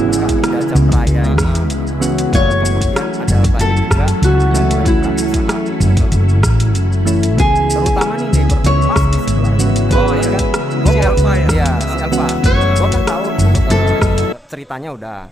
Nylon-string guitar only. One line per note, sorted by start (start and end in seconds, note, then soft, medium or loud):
0.00 0.72 E4 medium
2.35 3.25 C#5 loud
3.61 4.25 A4 loud
4.24 4.87 F#4 medium
4.88 5.77 E4 medium
7.39 8.66 G#4 loud
8.66 9.92 C#5 loud
9.92 10.86 B4 medium
10.87 11.77 B4 medium
12.46 13.35 C#5 loud
13.71 14.33 A4 loud